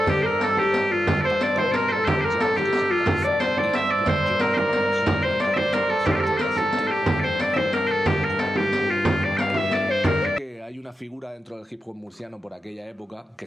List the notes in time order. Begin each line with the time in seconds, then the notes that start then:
Already playing: G2 A4 C5 D5
0.07 G4, riq, frame drum
0.22 A#4 C5, frame drum
0.40 A4, riq, frame drum
0.57 G4, frame drum
0.74 riq
0.90 F4
1.07 riq, frame drum
1.21 C5 D5, frame drum
1.25 C5
1.41 D5, riq, frame drum
1.58 C5, frame drum
1.63 A#4 C5
1.72 A#4 D5, riq
1.87 A#4 C5
1.91 A4
2.04 G4 C5, riq, frame drum
2.09 G4
2.21 A#4 C5, frame drum
2.25 A#4
2.40 A4, riq
2.56 G4, riq, frame drum
2.73 G4, riq
2.90 F4
3.06 G2, riq, frame drum
3.23 D5, frame drum
3.39 C5, riq, frame drum
3.56 D5, frame drum
3.73 E5, riq
3.89 D5
4.06 C5, riq, frame drum
4.24 C5, frame drum
4.39 A#4, riq
4.54 A#4 C5, frame drum
4.73 riq
5.06 riq, frame drum
5.23 C5, frame drum
5.39 D5, riq, frame drum
5.54 C5 E5, frame drum
5.73 A#4, riq
5.88 A4
6.05 G4, riq, frame drum
6.11 F4 G4
6.15 G4
6.20 A4 A#4
6.37 A#4 C5, riq
6.55 A4, riq, frame drum
6.72 riq, frame drum
6.87 G4 C5
7.06 G2, riq, frame drum
7.20 C5 D5, frame drum
7.39 D5, riq, frame drum
7.54 C5 E5, frame drum
7.72 A#4, riq
7.87 C5
7.91 A4
8.05 G4, riq, frame drum
8.21 A#4, frame drum
8.38 A4, riq, frame drum
8.55 G4, frame drum
8.73 riq
8.88 F4
9.05 riq, frame drum
9.22 D5, frame drum
9.37 F5 G5, riq, frame drum
9.54 E5, frame drum
9.72 D5, riq
9.89 C5
10.04 A#4 D5, riq, frame drum
10.21 D5, riq, frame drum
10.25 D5